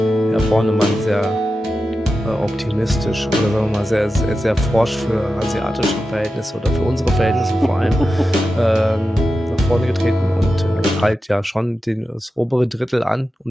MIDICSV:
0, 0, Header, 1, 4, 480
1, 0, Start_track
1, 0, Key_signature, 4, "minor"
1, 0, Tempo, 835655
1, 1187, Time_signature, 6, 3, 24, 8
1, 6401, End_track
2, 0, Start_track
2, 0, Title_t, "Steel-string acoustic guitar"
2, 0, Program_c, 0, 25
2, 0, Note_on_c, 0, 57, 76
2, 0, Note_on_c, 0, 59, 55
2, 0, Note_on_c, 0, 64, 61
2, 0, Note_on_c, 0, 69, 68
2, 213, Note_off_c, 0, 69, 0
2, 220, Note_on_c, 0, 69, 67
2, 459, Note_off_c, 0, 64, 0
2, 461, Note_on_c, 0, 64, 68
2, 696, Note_off_c, 0, 59, 0
2, 703, Note_on_c, 0, 59, 57
2, 939, Note_off_c, 0, 64, 0
2, 941, Note_on_c, 0, 64, 62
2, 1182, Note_on_c, 0, 49, 74
2, 1186, Note_off_c, 0, 57, 0
2, 1232, Note_off_c, 0, 69, 0
2, 1233, Note_off_c, 0, 59, 0
2, 1421, Note_off_c, 0, 64, 0
2, 1423, Note_on_c, 0, 64, 60
2, 1665, Note_on_c, 0, 68, 66
2, 1903, Note_off_c, 0, 64, 0
2, 1905, Note_on_c, 0, 64, 65
2, 2148, Note_on_c, 0, 61, 62
2, 2392, Note_off_c, 0, 64, 0
2, 2394, Note_on_c, 0, 64, 62
2, 2625, Note_off_c, 0, 49, 0
2, 2631, Note_on_c, 0, 49, 70
2, 2868, Note_off_c, 0, 64, 0
2, 2871, Note_on_c, 0, 64, 55
2, 3104, Note_off_c, 0, 68, 0
2, 3111, Note_on_c, 0, 68, 67
2, 3349, Note_off_c, 0, 64, 0
2, 3351, Note_on_c, 0, 64, 62
2, 3589, Note_off_c, 0, 61, 0
2, 3591, Note_on_c, 0, 61, 56
2, 3827, Note_off_c, 0, 64, 0
2, 3829, Note_on_c, 0, 64, 64
2, 4069, Note_off_c, 0, 49, 0
2, 4072, Note_on_c, 0, 54, 74
2, 4117, Note_off_c, 0, 68, 0
2, 4307, Note_off_c, 0, 64, 0
2, 4309, Note_on_c, 0, 64, 60
2, 4551, Note_on_c, 0, 69, 67
2, 4787, Note_off_c, 0, 64, 0
2, 4789, Note_on_c, 0, 64, 61
2, 5027, Note_off_c, 0, 61, 0
2, 5030, Note_on_c, 0, 61, 54
2, 5264, Note_off_c, 0, 64, 0
2, 5266, Note_on_c, 0, 64, 62
2, 5497, Note_off_c, 0, 54, 0
2, 5504, Note_on_c, 0, 54, 78
2, 5740, Note_off_c, 0, 64, 0
2, 5743, Note_on_c, 0, 64, 59
2, 5977, Note_off_c, 0, 69, 0
2, 5984, Note_on_c, 0, 69, 68
2, 6218, Note_off_c, 0, 64, 0
2, 6220, Note_on_c, 0, 64, 60
2, 6401, Note_off_c, 0, 54, 0
2, 6401, Note_off_c, 0, 61, 0
2, 6401, Note_off_c, 0, 64, 0
2, 6401, Note_off_c, 0, 69, 0
2, 6401, End_track
3, 0, Start_track
3, 0, Title_t, "Bass clarinet"
3, 0, Program_c, 1, 71
3, 0, Note_on_c, 1, 45, 101
3, 768, Note_off_c, 1, 45, 0
3, 944, Note_on_c, 1, 39, 88
3, 1171, Note_off_c, 1, 39, 0
3, 1185, Note_on_c, 1, 37, 116
3, 2363, Note_off_c, 1, 37, 0
3, 2385, Note_on_c, 1, 39, 87
3, 2612, Note_off_c, 1, 39, 0
3, 2627, Note_on_c, 1, 37, 124
3, 3648, Note_off_c, 1, 37, 0
3, 3826, Note_on_c, 1, 40, 97
3, 4052, Note_off_c, 1, 40, 0
3, 4066, Note_on_c, 1, 42, 111
3, 5243, Note_off_c, 1, 42, 0
3, 5265, Note_on_c, 1, 40, 89
3, 5491, Note_off_c, 1, 40, 0
3, 5507, Note_on_c, 1, 42, 104
3, 6401, Note_off_c, 1, 42, 0
3, 6401, End_track
4, 0, Start_track
4, 0, Title_t, "Drums"
4, 224, Note_on_c, 9, 36, 77
4, 228, Note_on_c, 9, 51, 34
4, 231, Note_on_c, 9, 38, 30
4, 281, Note_off_c, 9, 36, 0
4, 285, Note_off_c, 9, 51, 0
4, 289, Note_off_c, 9, 38, 0
4, 466, Note_on_c, 9, 51, 85
4, 470, Note_on_c, 9, 38, 104
4, 524, Note_off_c, 9, 51, 0
4, 528, Note_off_c, 9, 38, 0
4, 707, Note_on_c, 9, 51, 39
4, 765, Note_off_c, 9, 51, 0
4, 944, Note_on_c, 9, 51, 37
4, 1002, Note_off_c, 9, 51, 0
4, 1184, Note_on_c, 9, 51, 69
4, 1185, Note_on_c, 9, 36, 111
4, 1241, Note_off_c, 9, 51, 0
4, 1243, Note_off_c, 9, 36, 0
4, 1424, Note_on_c, 9, 51, 36
4, 1482, Note_off_c, 9, 51, 0
4, 1665, Note_on_c, 9, 36, 82
4, 1667, Note_on_c, 9, 51, 32
4, 1723, Note_off_c, 9, 36, 0
4, 1725, Note_off_c, 9, 51, 0
4, 1907, Note_on_c, 9, 51, 80
4, 1911, Note_on_c, 9, 38, 111
4, 1964, Note_off_c, 9, 51, 0
4, 1968, Note_off_c, 9, 38, 0
4, 2149, Note_on_c, 9, 51, 43
4, 2206, Note_off_c, 9, 51, 0
4, 2383, Note_on_c, 9, 51, 40
4, 2385, Note_on_c, 9, 36, 90
4, 2441, Note_off_c, 9, 51, 0
4, 2442, Note_off_c, 9, 36, 0
4, 2626, Note_on_c, 9, 51, 67
4, 2627, Note_on_c, 9, 36, 104
4, 2684, Note_off_c, 9, 36, 0
4, 2684, Note_off_c, 9, 51, 0
4, 2863, Note_on_c, 9, 51, 35
4, 2921, Note_off_c, 9, 51, 0
4, 3109, Note_on_c, 9, 51, 34
4, 3113, Note_on_c, 9, 38, 29
4, 3167, Note_off_c, 9, 51, 0
4, 3170, Note_off_c, 9, 38, 0
4, 3347, Note_on_c, 9, 51, 76
4, 3351, Note_on_c, 9, 38, 105
4, 3404, Note_off_c, 9, 51, 0
4, 3408, Note_off_c, 9, 38, 0
4, 3587, Note_on_c, 9, 51, 43
4, 3644, Note_off_c, 9, 51, 0
4, 3822, Note_on_c, 9, 51, 40
4, 3825, Note_on_c, 9, 36, 88
4, 3879, Note_off_c, 9, 51, 0
4, 3883, Note_off_c, 9, 36, 0
4, 4062, Note_on_c, 9, 51, 58
4, 4066, Note_on_c, 9, 36, 103
4, 4120, Note_off_c, 9, 51, 0
4, 4124, Note_off_c, 9, 36, 0
4, 4303, Note_on_c, 9, 51, 38
4, 4360, Note_off_c, 9, 51, 0
4, 4546, Note_on_c, 9, 36, 80
4, 4548, Note_on_c, 9, 51, 34
4, 4604, Note_off_c, 9, 36, 0
4, 4606, Note_off_c, 9, 51, 0
4, 4787, Note_on_c, 9, 51, 83
4, 4791, Note_on_c, 9, 38, 106
4, 4844, Note_off_c, 9, 51, 0
4, 4848, Note_off_c, 9, 38, 0
4, 5028, Note_on_c, 9, 51, 40
4, 5085, Note_off_c, 9, 51, 0
4, 5264, Note_on_c, 9, 51, 39
4, 5265, Note_on_c, 9, 36, 89
4, 5321, Note_off_c, 9, 51, 0
4, 5322, Note_off_c, 9, 36, 0
4, 5505, Note_on_c, 9, 51, 64
4, 5506, Note_on_c, 9, 36, 102
4, 5562, Note_off_c, 9, 51, 0
4, 5564, Note_off_c, 9, 36, 0
4, 5743, Note_on_c, 9, 51, 35
4, 5801, Note_off_c, 9, 51, 0
4, 5985, Note_on_c, 9, 36, 76
4, 5988, Note_on_c, 9, 51, 34
4, 6043, Note_off_c, 9, 36, 0
4, 6046, Note_off_c, 9, 51, 0
4, 6226, Note_on_c, 9, 51, 79
4, 6230, Note_on_c, 9, 38, 102
4, 6283, Note_off_c, 9, 51, 0
4, 6287, Note_off_c, 9, 38, 0
4, 6401, End_track
0, 0, End_of_file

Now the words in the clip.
Herr Bornemann sehr optimistisch oder sagen wir mal sehr, sehr, sehr forsch für hanseatische Verhältnisse oder für unsere Verhältnisse vor allem ähm, nach vorne getreten und äh, peilt ja schon den, das obere Drittel an, um